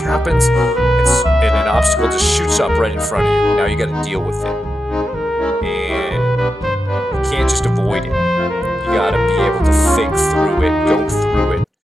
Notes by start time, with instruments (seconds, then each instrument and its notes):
0.02 upright bass C#2, flugelhorn G4
0.06 accordion G3 A#3 D#4
0.27 upright bass B1, flugelhorn A#4
0.53 accordion F#3 B3 C#4
0.75 upright bass B1, flugelhorn B4
1.03 accordion F#3 B3 C#4
1.24 upright bass C#2, flugelhorn E5
1.50 accordion G#3 C#4 E4
1.73 upright bass C#2, flugelhorn D#5
1.97 accordion G#3 C#4 E4, flugelhorn F#4
2.20 upright bass D#2, flugelhorn G#4
2.47 accordion G#3 A#3 D#4
2.68 upright bass D#2, flugelhorn A#4
2.95 accordion G3 A#3 D#4
3.17 upright bass G#1, flugelhorn G#4
3.42 accordion G#3 B3 D#4
3.66 upright bass D#2
3.91 accordion G#3 B3 D#4
4.15 upright bass G#1, flugelhorn G#4
4.40 accordion G#3 C4 D#4
4.63 upright bass C2, flugelhorn G#4
4.89 accordion G#3 C4 D#4
5.08 flugelhorn C5
5.13 upright bass C#2, flugelhorn A#4
5.38 accordion G#3 C#4 E4
5.61 upright bass C#2, flugelhorn G#4
5.87 accordion G#3 C#4 E4, flugelhorn G4
6.11 upright bass B1, flugelhorn B4
6.37 accordion G3 B3 D4, flugelhorn B4
6.61 upright bass G2, flugelhorn C5
6.87 accordion G3 B3 D4, flugelhorn B4
7.11 upright bass C2, flugelhorn G4
7.36 upright bass C2, accordion G3 C4 E4
7.60 upright bass A#1
7.86 upright bass G1, accordion G3 C4 E4
8.11 upright bass F2, flugelhorn C5
8.37 accordion A3 C4 F4
8.49 flugelhorn A#4
8.61 upright bass C2, flugelhorn C5
8.85 accordion A3 C4 F4
9.00 flugelhorn A4
9.10 upright bass A#1, flugelhorn A#4
9.37 accordion A#3 C#4 F4, flugelhorn G4
9.60 upright bass C#2, flugelhorn D#4
9.83 accordion A#3 C#4 F4
9.88 flugelhorn C#4
10.09 upright bass D#2, flugelhorn G4
10.33 accordion A#3 D#4 G4
10.48 flugelhorn F4
10.57 upright bass D#2
10.61 flugelhorn D#4
10.84 accordion A#3 D#4 G4
10.98 flugelhorn G4
11.08 upright bass G#1, flugelhorn G#4
11.33 upright bass C2, accordion C4 D#4 G#4
11.57 upright bass A#1